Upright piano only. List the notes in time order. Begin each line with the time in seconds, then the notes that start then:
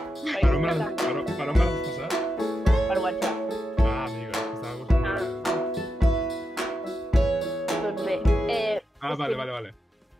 Already playing: E3 B3 E4 G#4 C#5
0.42 B3 E4 F4 E5
0.50 F#4
0.98 B3 E4 F#4 E5
1.54 B3 E4 F#4 D#5
1.62 E5
2.37 A3 E4 G#4 C#5
3.21 A3 E4 G#4 C#5
3.77 A3 E4 C#5 G#5
4.90 B3 E4 F#4 E5
5.45 B3 E4 F4 E5
5.53 F#4
6.01 B3 E4 F#4 E5
7.13 E3 B3 E4 G#4 C#5
7.70 E3 B3 D#4 G#4 C#5
7.77 E4
8.24 E3 B3 E4 G#4 C#5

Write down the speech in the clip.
Per on, bastant per, per on me l'has passat? Per WhatsApp. Ah, amiga, és que estava buscant... Ah. Doncs bé, eh, ah vale, que vale, vale.